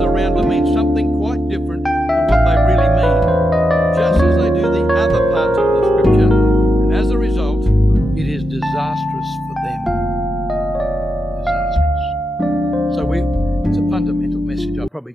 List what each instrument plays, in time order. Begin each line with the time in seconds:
Already playing: upright bass E1, tine electric piano F3 G3 C#4 D#4 F4 G4 A4 C#5 D#5 F5
0.36 tine electric piano A3 F4
0.42 upright bass D2, tine electric piano C4
0.47 tine electric piano D4
1.85 tine electric piano G5
2.09 tine electric piano E5
2.28 upright bass A1, tine electric piano F5
2.57 tine electric piano D5
2.78 tine electric piano C#5
3.03 tine electric piano B4
3.22 upright bass E2
3.28 tine electric piano C5
3.52 tine electric piano D#5
3.71 tine electric piano D5
3.97 tine electric piano C5
4.11 tine electric piano F#3 A#3
4.16 upright bass D#2, tine electric piano C#4 C#5
4.22 tine electric piano F4
4.43 tine electric piano F4
4.64 tine electric piano A#4
4.89 tine electric piano C#5
5.10 upright bass A#1
5.14 tine electric piano C5
5.37 tine electric piano A#4
5.58 tine electric piano G#4
5.83 tine electric piano G4
6.04 upright bass G#1, tine electric piano F#3 A#3 C4 D#4 F#4
6.31 tine electric piano A#4
7.66 upright bass G#1
7.90 tine electric piano F3
7.94 upright bass A#1, tine electric piano A3 C4
8.01 tine electric piano D3
8.62 tine electric piano A5
9.56 tine electric piano G5
9.84 upright bass F1, tine electric piano A#3 F4 F5
10.50 tine electric piano D#5
10.75 tine electric piano C#5
10.80 tine electric piano D5
11.47 tine electric piano F5
11.76 upright bass D2
12.39 tine electric piano F3 G#3 C4 D4 D5
12.73 tine electric piano C5
13.02 upright bass C2
13.33 upright bass F#1
13.64 upright bass G1, tine electric piano F3 G#3 B3 D4
14.58 tine electric piano F4
14.83 tine electric piano G4